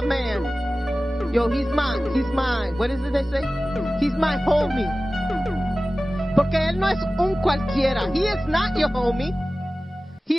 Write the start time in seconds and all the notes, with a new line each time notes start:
Already playing: B1 F#3 B3 D4 A4 B4 D5 F#6
0.02 B4
0.35 high tom
0.44 F#5
0.87 D5
1.20 high tom
1.51 C#5
1.72 D5
1.93 C#5, high tom
2.05 high tom
2.15 B4
3.43 F#1 C#3 F#3 E5
3.54 F#2
3.65 F#3
3.76 A3, high tom
3.85 F#3 E5
3.97 A3
4.08 E3
4.18 F#3
4.28 F#3 F#5
4.39 C#3
4.50 F#2
4.61 F#3, high tom
4.70 A3 G5
4.82 F#3
4.93 A3
5.03 E3
5.13 F#3 F#5
5.24 F#3
5.30 high tom
5.35 C#3
5.46 F#2, high tom
5.56 F#3
5.67 A3
5.76 F#3 E5
5.88 A3
5.98 E3 D5
6.10 F#3
6.19 F#3 E5
6.31 C#3
6.41 F#2
6.52 F#3
6.63 A3
6.73 F#3
6.83 A3 E5 F#5
6.95 E3
7.05 F#3
7.16 F#3
7.27 C#3
7.37 F#2
7.47 F#3 D5
7.59 A3
7.68 F#3 C#5
7.80 A3
7.90 E3
8.01 F#3, high tom
8.12 F#3
8.22 C#3
8.32 F#2 E5
8.44 F#3
8.53 A3 F#5
8.65 F#3
8.76 A3, high tom
8.86 E3
8.97 F#3
9.07 F#3
9.18 C#3
9.29 F#2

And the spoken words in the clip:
man. Yo, he's my, he's mine. What is it they say? He's my homie. Porque él no es un cualquiera. He is not your homie. He